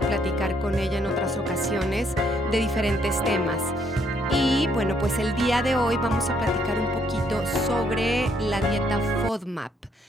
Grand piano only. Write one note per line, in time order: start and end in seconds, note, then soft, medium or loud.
0.00 1.05 C#3 medium
0.00 1.02 C#4 medium
0.00 1.02 F4 medium
0.00 1.03 G#4 medium
0.00 1.03 C5 medium
0.00 1.04 F5 medium
1.07 2.09 C#4 medium
1.07 2.10 F4 medium
1.07 2.10 G#4 medium
1.07 2.11 C5 medium
1.07 1.16 D#5 medium
1.17 2.14 F5 medium
2.16 3.21 C#3 medium
2.16 3.17 C#4 medium
2.16 3.18 F4 medium
2.16 3.18 G#4 medium
2.16 3.18 C5 medium
2.16 3.19 F5 medium
3.24 4.25 D#4 medium
3.24 4.25 F4 medium
3.24 3.31 F#4 soft
3.24 4.26 C5 medium
3.24 4.26 F5 medium
3.31 4.29 A4 medium
4.30 5.35 C#3 medium
4.30 5.32 C#4 medium
4.30 5.32 F4 medium
4.30 5.32 G#4 medium
4.30 5.33 A#4 medium
4.30 5.33 F5 medium
5.57 5.75 D#6 soft
5.57 5.74 G#6 soft
5.76 5.93 C6 medium
5.76 5.92 F6 medium
5.93 6.10 A#5 medium
5.93 6.10 D#6 medium
6.11 6.28 G#5 soft
6.11 6.28 C#6 medium
6.30 6.47 F5 soft
6.30 6.63 A#5 medium
6.46 7.47 C#4 medium
6.46 7.48 F4 medium
6.46 7.48 F#4 medium
6.46 7.48 A#4 medium
6.46 7.49 F5 medium
7.53 8.55 D#4 medium
7.53 8.55 F#4 medium
7.53 8.55 A4 medium
7.53 8.56 C#5 medium
7.53 8.56 F#5 medium
8.61 9.29 G#2 medium
8.61 9.29 G#4 medium
8.61 9.29 C#5 medium
8.61 9.29 F5 medium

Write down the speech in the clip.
platicar con ella en otras ocasiones de diferentes temas. Y bueno, pues el día de hoy vamos a platicar un poquito sobre la dieta FODMAP